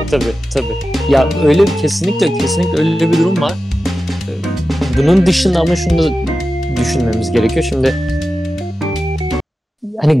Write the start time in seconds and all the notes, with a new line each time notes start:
Already playing: D#3 G3 D4 F4
0.08 G1, ride
0.20 A#1, snare, hi-hat pedal, ride
0.43 ride
0.57 C2, ride
0.62 A#4
0.69 A#1
0.81 G1 G4, ride
0.94 D2, snare, hi-hat pedal, ride
1.00 A#4
1.17 D#3 A3 D4, ride
1.31 F2, ride
1.35 A4
1.54 A4, ride
1.67 G2, snare, hi-hat pedal, ride
1.90 ride
2.04 A#2, ride
2.08 A#4
2.26 G#4, ride
2.39 F2 A#4, snare, hi-hat pedal, ride
2.63 ride
2.77 A2 A4, ride
2.99 A4, ride
3.13 A#2, snare, hi-hat pedal, ride
3.36 F3 A#3 C#4, ride
3.48 G2, ride
3.71 kick, ride
3.84 F2, snare, hi-hat pedal, ride
3.97 snare
4.07 snare, ride
4.21 G2, ride
4.43 F3 B3 D#4, ride
4.56 D#2, hi-hat pedal
4.70 snare
4.81 snare
4.93 C2 C4, kick, crash
5.17 ride
5.30 D2, hi-hat pedal, ride
5.53 D#4, ride
5.66 D#2 F4, snare, ride
5.90 G4, kick, ride
6.03 C2, hi-hat pedal
6.27 F3 B3 D#4 F4, ride
6.40 C#2, ride
6.63 ride
6.76 D#2 F3 B3 D#4, hi-hat pedal, ride
7.00 ride
7.12 F2, ride
7.35 F3 B3 D#4, ride
7.48 C#2, hi-hat pedal, ride
7.72 ride
7.84 D#2 D4, snare, ride
8.09 kick, ride
8.21 F2, hi-hat pedal, ride
8.45 ride
8.57 G2 F4, ride
8.81 D#3 A3 D4 G4, ride
8.93 D#2, hi-hat pedal, ride
9.18 F#4, ride
9.30 D2 B3 D4 A4 C#5, snare, ride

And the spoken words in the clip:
tabii tabii. Ya öyle kesinlikle kesinlikle öyle bir durum var. Ee, Bunun dışında ama şunu da düşünmemiz gerekiyor. Şimdi hani